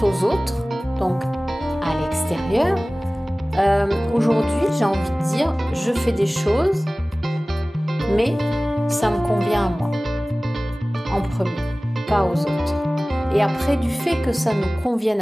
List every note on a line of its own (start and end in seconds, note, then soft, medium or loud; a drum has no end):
0.04 0.23 C3 loud
0.04 0.19 C4 medium
0.04 0.18 E4 medium
0.04 0.18 A#4 medium
0.19 0.29 C4 soft
0.19 0.30 E4 soft
0.19 0.31 A#4 medium
0.30 0.59 C2 medium
0.30 0.47 G3 medium
0.30 0.52 C4 medium
0.30 0.45 E4 medium
0.30 0.44 A#4 medium
0.45 0.84 A#3 medium
0.45 muted clean electric guitar stroke soft
0.56 0.74 C3 loud
0.56 muted clean electric guitar stroke soft
0.71 0.81 C4 soft
0.71 0.81 E4 medium
0.71 0.82 A#4 medium
0.82 1.00 C2 loud
0.82 1.62 C4 medium
0.82 muted clean electric guitar stroke soft
0.97 muted clean electric guitar stroke soft
1.09 1.18 C3 loud
1.23 1.30 C3 medium
1.23 muted clean electric guitar stroke soft
1.34 1.52 D#1 medium
1.34 muted clean electric guitar stroke soft
1.48 1.58 C4 medium
1.48 1.59 E4 medium
1.48 1.60 A#4 medium
1.60 1.77 E1 medium
1.60 1.78 C4 medium
1.60 1.85 D4 medium
1.60 1.74 E4 medium
1.60 1.73 A#4 medium
1.74 muted clean electric guitar stroke soft
1.85 2.03 F1 loud
1.85 2.06 C4 medium
1.85 2.07 D#4 medium
1.85 2.39 D#4 loud
1.85 2.07 A4 medium
2.11 2.29 F2 loud
2.11 2.26 C4 medium
2.11 2.25 D#4 medium
2.11 2.24 A4 medium
2.25 2.35 C4 soft
2.25 2.36 D#4 soft
2.25 2.37 A4 medium
2.36 2.54 F1 medium
2.36 2.58 C4 medium
2.36 2.53 C4 loud
2.36 2.51 D#4 medium
2.36 2.50 A4 medium
2.51 2.90 A#3 loud
2.51 muted clean electric guitar stroke soft
2.63 2.80 F2 loud
2.63 muted clean electric guitar stroke soft
2.77 2.87 C4 soft
2.77 2.87 D#4 medium
2.77 2.88 A4 medium
2.88 2.98 F1 loud
2.88 3.65 C4 medium
2.88 muted clean electric guitar stroke soft
3.02 3.11 F2 medium
3.02 muted clean electric guitar stroke soft
3.14 3.24 F1 loud
3.28 3.36 F2 medium
3.28 muted clean electric guitar stroke soft
3.39 3.57 D#2 medium
3.39 muted clean electric guitar stroke soft
3.53 3.64 C4 medium
3.53 3.65 D#4 medium
3.53 3.65 A4 medium
3.65 3.82 D2 medium
3.65 muted clean electric guitar stroke soft
3.80 muted clean electric guitar stroke soft
3.91 4.08 D#2 loud
3.91 4.19 A#3 loud
3.91 4.12 F4 medium
3.91 4.05 G4 medium
3.91 4.04 C5 medium
4.05 muted clean electric guitar stroke soft
4.16 4.26 D#3 loud
4.16 4.87 D4 loud
4.16 muted clean electric guitar stroke soft
4.30 4.39 D#3 medium
4.30 4.41 F4 medium
4.30 4.42 G4 medium
4.30 4.42 C5 medium
4.42 4.59 D#2 loud
4.42 4.63 F4 medium
4.42 4.56 G4 medium
4.42 4.55 C5 medium
4.56 muted clean electric guitar stroke soft
4.68 4.85 D#3 medium
4.68 muted clean electric guitar stroke soft
4.82 4.92 F4 medium
4.82 4.92 G4 medium
4.82 4.94 D5 medium
4.88 4.96 D4 medium
4.93 5.03 D#2 loud
4.93 5.71 C4 loud
4.93 5.14 F4 medium
4.93 5.08 G4 loud
4.93 5.07 C5 medium
5.08 5.15 D#2 loud
5.08 muted clean electric guitar stroke medium
5.19 5.36 D#3 loud
5.19 muted clean electric guitar stroke soft
5.33 5.44 F4 soft
5.33 5.44 G4 medium
5.33 5.45 C5 medium
5.45 5.72 D#2 loud
5.45 muted clean electric guitar stroke soft
5.59 5.69 F4 medium
5.59 5.70 G4 medium
5.59 5.71 C5 medium
5.71 5.87 D#3 medium
5.71 6.44 C4 medium
5.71 muted clean electric guitar stroke soft
5.84 muted clean electric guitar stroke soft
5.96 6.13 D#2 loud
5.96 6.17 F4 loud
5.96 6.10 G4 loud
5.96 6.09 C5 loud
6.10 muted clean electric guitar stroke medium
6.21 6.31 D#3 loud
6.21 muted clean electric guitar stroke soft
6.36 6.43 D#3 medium
6.36 6.46 F4 medium
6.36 6.47 G4 medium
6.36 6.48 C5 medium
6.47 6.64 D#2 loud
6.47 6.68 F4 medium
6.47 6.62 G4 medium
6.47 6.61 C5 medium
6.62 muted clean electric guitar stroke soft
6.73 6.89 D#3 medium
6.73 muted clean electric guitar stroke soft
6.87 6.97 F4 medium
6.87 6.98 G4 medium
6.87 6.99 D5 medium
6.98 7.07 D#2 loud
6.98 muted clean electric guitar stroke soft
7.12 7.20 D#2 loud
7.12 muted clean electric guitar stroke medium
7.23 7.40 D#3 loud
7.23 7.44 F4 medium
7.23 7.37 G4 medium
7.23 7.36 C5 medium
7.37 muted clean electric guitar stroke medium
7.48 7.66 D#2 loud
7.48 7.70 F4 medium
7.48 7.63 G4 loud
7.48 7.63 D5 medium
7.63 muted clean electric guitar stroke soft
7.74 8.02 D#3 medium
7.74 muted clean electric guitar stroke soft
7.88 7.99 F4 soft
7.88 8.00 G4 medium
7.88 8.00 C5 medium
7.99 8.17 A#1 loud
7.99 8.29 A#3 medium
7.99 8.21 D4 loud
7.99 8.14 A4 loud
7.99 8.14 C5 loud
8.15 muted clean electric guitar stroke soft
8.26 8.35 A#2 medium
8.26 9.04 D4 loud
8.26 muted clean electric guitar stroke soft
8.39 8.53 A#2 medium
8.39 8.50 D4 medium
8.39 8.51 A4 medium
8.39 8.52 C5 medium
8.51 8.68 A#1 loud
8.51 8.72 D4 medium
8.51 8.65 A4 medium
8.51 8.64 C5 medium
8.66 muted clean electric guitar stroke soft
8.77 8.94 A#2 medium
8.77 muted clean electric guitar stroke soft
8.91 9.01 D4 medium
8.91 9.02 A4 medium
8.91 9.03 D5 medium
9.02 9.12 A#1 loud
9.02 9.23 D4 medium
9.02 9.81 F4 loud
9.02 9.16 A4 medium
9.02 9.15 C5 loud
9.16 9.24 A#1 loud
9.16 muted clean electric guitar stroke soft
9.28 9.45 A#2 loud
9.28 muted clean electric guitar stroke soft
9.41 9.51 D4 medium
9.41 9.52 A4 medium
9.41 9.54 C5 medium
9.52 9.70 A#1 medium
9.52 9.74 D4 medium
9.52 9.68 A4 medium
9.52 9.67 D5 loud
9.68 muted clean electric guitar stroke soft
9.79 9.96 A#2 loud
9.79 10.56 D4 medium
9.79 muted clean electric guitar stroke soft
9.93 10.03 D4 soft
9.93 10.04 A4 medium
9.93 10.05 C5 medium
10.04 10.21 A#1 loud
10.04 10.25 D4 medium
10.04 10.19 A4 medium
10.04 10.17 C5 medium
10.18 muted clean electric guitar stroke soft
10.29 10.39 A#2 medium
10.29 muted clean electric guitar stroke soft
10.43 10.52 A#2 medium
10.43 10.53 D4 soft
10.43 10.54 A4 soft
10.43 10.55 C5 medium
10.55 10.72 A#1 loud
10.55 10.76 D4 medium
10.55 10.69 A4 medium
10.55 10.68 C5 medium
10.69 muted clean electric guitar stroke medium
10.80 10.98 A#2 loud
10.80 muted clean electric guitar stroke soft
10.95 11.04 D4 soft
10.95 11.05 A4 medium
10.95 11.06 D5 medium
11.05 11.16 A#1 medium
11.05 11.27 D4 medium
11.05 11.20 A4 medium
11.05 11.19 C5 medium
11.20 11.28 A#1 loud
11.20 muted clean electric guitar stroke medium
11.31 11.49 A#2 loud
11.31 muted clean electric guitar stroke medium
11.46 11.55 D4 soft
11.46 11.57 A4 medium
11.46 11.58 C5 medium
11.57 11.74 A#1 loud
11.57 11.78 D4 medium
11.57 11.71 A4 medium
11.57 11.71 D5 loud
11.71 muted clean electric guitar stroke soft
11.82 12.00 A#2 medium
11.82 muted clean electric guitar stroke soft
11.96 12.07 D4 soft
11.96 12.08 A4 medium
11.96 12.08 C5 medium
12.07 12.25 D#2 loud
12.07 12.35 A#3 medium
12.07 12.28 F4 medium
12.07 12.21 G4 loud
12.07 12.20 C5 medium
12.21 muted clean electric guitar stroke soft
12.33 12.43 D#3 loud
12.33 13.12 D4 loud
12.33 muted clean electric guitar stroke soft
12.47 12.55 D#3 medium
12.47 12.56 F4 medium
12.47 12.57 G4 medium
12.47 12.58 C5 medium
12.57 12.76 D#2 loud
12.57 12.79 F4 medium
12.57 12.73 G4 medium
12.57 12.72 C5 medium
12.73 muted clean electric guitar stroke soft
12.84 13.01 D#3 loud
12.84 muted clean electric guitar stroke soft
12.98 13.07 F4 soft
12.98 13.08 G4 medium
12.98 13.10 D5 medium
13.08 13.19 D#2 loud
13.08 13.86 C4 loud
13.08 13.30 F4 medium
13.08 13.23 G4 medium
13.08 13.22 C5 medium
13.23 13.31 D#2 loud
13.23 muted clean electric guitar stroke soft
13.34 13.52 D#3 loud
13.34 muted clean electric guitar stroke soft
13.48 13.58 F4 medium
13.48 13.59 G4 medium
13.48 13.61 C5 medium
13.60 13.88 D#2 loud
13.60 13.81 F4 loud
13.60 13.75 G4 medium
13.60 13.74 D5 loud
13.74 muted clean electric guitar stroke medium
13.85 14.03 D#3 medium
13.85 14.58 C4 medium
13.85 muted clean electric guitar stroke soft
14.00 14.09 F4 soft
14.00 14.11 G4 medium
14.00 14.11 C5 medium
14.11 14.28 D#2 loud
14.11 14.32 F4 medium
14.11 14.25 G4 medium
14.11 14.24 C5 loud
14.25 muted clean electric guitar stroke soft
14.36 14.46 D#3 loud
14.36 muted clean electric guitar stroke soft
14.50 14.59 D#3 loud
14.50 14.60 F4 medium
14.50 14.61 G4 medium
14.50 14.62 C5 medium
14.61 14.79 D#2 loud
14.61 14.83 F4 medium
14.61 14.76 G4 medium
14.61 14.75 C5 loud
14.76 muted clean electric guitar stroke soft